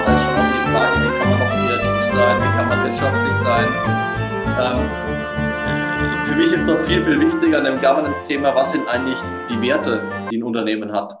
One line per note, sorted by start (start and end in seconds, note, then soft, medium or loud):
0.02 1.18 A3 medium
0.02 1.19 C4 medium
0.02 1.19 D4 medium
0.02 0.35 F#5 loud
0.07 0.15 D2 medium
0.07 0.33 D2 medium
0.07 0.21 D4 medium
0.07 0.35 F#4 medium
0.07 0.36 F#4 medium
0.21 0.36 C4 medium
0.35 0.44 D2 medium
0.35 0.50 D4 medium
0.35 0.65 G4 loud
0.35 0.65 G5 loud
0.51 0.65 C4 medium
0.65 0.91 D2 medium
0.65 0.73 D2 medium
0.65 0.74 D2 medium
0.65 0.78 D4 medium
0.65 0.79 A4 loud
0.65 0.80 A4 medium
0.65 0.80 A5 loud
0.79 0.94 C4 medium
0.79 1.09 A#4 loud
0.79 1.11 A#4 loud
0.79 1.09 A#5 loud
0.94 1.02 D2 medium
0.94 1.03 D2 medium
0.94 1.21 D2 medium
0.94 1.08 D4 medium
1.08 1.23 C4 medium
1.08 1.22 C5 medium
1.08 1.25 C5 medium
1.08 1.23 C6 loud
1.20 1.49 G2 medium
1.20 1.36 G3 medium
1.20 2.35 A#3 medium
1.20 2.35 D4 medium
1.20 1.52 D5 loud
1.20 1.53 D5 loud
1.20 1.53 D6 loud
1.24 1.32 G1 medium
1.24 1.32 G2 medium
1.37 1.52 A#3 medium
1.51 1.61 G1 medium
1.51 1.79 G2 medium
1.51 1.62 G2 medium
1.51 1.67 G3 medium
1.51 1.81 E5 loud
1.51 1.81 E5 medium
1.51 1.82 E6 loud
1.67 1.82 A#3 medium
1.81 1.90 G1 medium
1.81 2.08 G2 medium
1.81 1.90 G2 medium
1.81 1.95 G3 medium
1.81 2.11 D5 loud
1.81 2.10 D5 loud
1.81 2.11 D6 loud
1.96 2.11 A#3 medium
2.10 2.19 G1 medium
2.10 2.37 G2 medium
2.10 2.20 G2 medium
2.10 2.26 G3 medium
2.10 2.40 C5 medium
2.10 2.39 C5 loud
2.10 2.20 C6 loud
2.27 2.41 A#3 medium
2.37 2.48 G1 medium
2.37 2.67 G2 medium
2.37 2.49 G2 medium
2.37 2.54 G3 medium
2.37 3.52 A#3 medium
2.37 2.69 E4 medium
2.37 2.69 E4 loud
2.37 3.52 G4 medium
2.42 2.50 E5 loud
2.56 2.70 A#3 medium
2.68 2.76 G1 medium
2.68 2.96 G2 medium
2.68 2.78 G2 medium
2.68 2.84 G3 medium
2.68 2.98 F4 medium
2.68 2.83 F4 medium
2.68 2.79 F5 loud
2.84 2.98 A#3 medium
2.97 3.06 G1 medium
2.97 3.25 G2 medium
2.97 3.07 G2 medium
2.97 3.12 G3 medium
2.97 3.12 G4 loud
2.97 3.11 G4 medium
2.97 3.04 G5 loud
3.12 3.28 A#3 medium
3.12 3.41 A#4 medium
3.12 3.22 A#5 medium
3.26 3.34 G1 medium
3.26 3.54 G2 medium
3.26 3.36 G2 medium
3.26 3.42 G3 medium
3.42 3.57 A#3 medium
3.42 3.57 C5 medium
3.42 3.56 C5 medium
3.42 3.57 C6 medium
3.54 3.64 A1 medium
3.54 3.83 A2 medium
3.54 3.65 A2 medium
3.54 3.70 D3 medium
3.54 4.12 A3 medium
3.54 4.13 D4 medium
3.54 3.63 D5 loud
3.54 3.89 D5 medium
3.54 3.86 D6 loud
3.72 3.86 F3 medium
3.85 3.93 A1 medium
3.85 3.94 A2 medium
3.85 4.13 A2 medium
3.85 4.01 D3 medium
3.85 4.15 G4 medium
3.85 4.17 G4 medium
3.85 4.16 G5 loud
4.01 4.16 F3 medium
4.13 4.24 A1 medium
4.13 4.43 A2 medium
4.13 4.24 A2 medium
4.13 4.72 A3 medium
4.13 4.30 A3 medium
4.13 4.74 C#4 medium
4.13 4.45 A4 medium
4.17 4.46 A4 medium
4.17 4.47 A5 medium
4.30 4.45 G3 medium
4.45 4.53 A1 medium
4.45 4.53 A2 medium
4.45 4.73 A2 medium
4.45 4.60 A3 medium
4.45 4.76 C#4 medium
4.45 4.60 C#4 medium
4.45 4.77 C#5 medium
4.59 4.75 G3 medium
4.73 4.84 D2 medium
4.73 4.84 D3 medium
4.73 5.04 D3 medium
4.73 7.12 A3 medium
4.73 4.90 A3 medium
4.73 7.12 D4 medium
4.73 6.88 D4 medium
4.73 6.83 D5 loud
4.77 6.84 D4 medium
4.89 5.05 F3 medium
5.04 5.14 D2 medium
5.04 5.14 D3 medium
5.04 5.34 D3 medium
5.04 5.21 A3 medium
5.20 5.36 F3 medium
5.35 5.45 D2 medium
5.35 5.44 D3 medium
5.35 5.64 D3 medium
5.35 5.50 A3 medium
5.51 5.67 F3 medium
5.66 5.75 D2 medium
5.66 5.74 D3 medium
5.66 5.94 D3 medium
5.66 5.82 A3 medium
5.81 5.97 F3 medium
5.96 6.05 D2 medium
5.96 6.04 D3 medium
5.96 6.24 D3 medium
5.96 6.11 A3 medium
6.12 6.27 F3 medium
6.26 6.35 D2 medium
6.26 6.34 D3 medium
6.26 6.54 D3 medium
6.26 6.42 A3 medium
6.42 6.57 F3 medium
6.55 6.65 D2 medium
6.55 6.63 D3 medium
6.55 6.84 D3 medium
6.55 6.71 A3 medium
6.71 6.87 F3 medium
6.86 6.95 D2 medium
6.86 6.94 D3 medium
6.86 7.14 D3 medium
6.86 7.02 A3 medium
6.86 7.18 A4 medium
7.01 7.15 F3 medium
7.16 7.25 F2 soft
7.16 7.43 F2 soft
7.16 7.44 F3 soft
7.16 7.44 D4 soft
7.16 7.34 G4 medium
7.16 7.45 F5 soft
7.32 7.48 F4 medium
7.45 7.54 F2 soft
7.45 7.73 F2 soft
7.45 7.76 D3 soft
7.45 7.75 F4 soft
7.45 7.76 G4 medium
7.45 7.75 A5 soft
7.75 7.83 F2 soft
7.75 8.02 F2 soft
7.75 8.05 F3 soft
7.75 8.19 A3 soft
7.75 8.05 D4 soft
7.75 8.19 D4 soft
7.75 7.90 A4 medium
7.75 8.05 F5 soft
8.05 8.13 F2 soft
8.05 8.32 F2 soft
8.05 8.35 D3 soft
8.05 8.35 F4 soft
8.05 8.18 C5 medium
8.05 8.35 A5 soft
8.34 8.43 F2 soft
8.34 8.62 F2 soft
8.34 8.62 F3 soft
8.34 8.62 D4 soft
8.34 8.64 D5 medium
8.34 8.62 F5 soft
8.63 8.72 F2 soft
8.63 8.91 F2 soft
8.63 8.93 D3 soft
8.63 8.93 F4 soft
8.63 8.95 C5 medium
8.63 8.93 A5 soft
8.92 9.01 F2 soft
8.92 9.21 F2 soft
8.92 9.23 F3 soft
8.92 9.37 A3 soft
8.92 9.23 D4 soft
8.92 9.37 D4 soft
8.92 9.25 A#4 medium
8.92 9.22 F5 soft
9.22 9.30 F2 soft
9.22 9.49 F2 soft
9.22 9.52 D3 soft
9.22 9.53 F4 soft
9.22 9.53 A4 medium
9.22 9.52 A5 soft
9.52 9.60 G2 soft
9.52 9.78 G2 soft
9.52 9.80 G3 soft
9.52 9.79 D4 soft
9.52 9.66 G4 medium
9.52 9.80 A#5 soft
9.67 9.83 C5 medium
9.81 9.89 G2 soft
9.81 10.08 G2 soft
9.81 10.11 D3 soft
9.81 10.12 A#3 soft
9.81 10.10 A#4 medium
9.81 10.11 G5 soft
10.10 10.30 G2 soft
10.10 10.19 G2 soft
10.10 10.30 G3 soft
10.10 10.30 A#3 soft
10.10 10.30 D4 soft
10.10 10.18 D5 medium
10.10 10.30 A#5 soft
10.27 10.30 C5 medium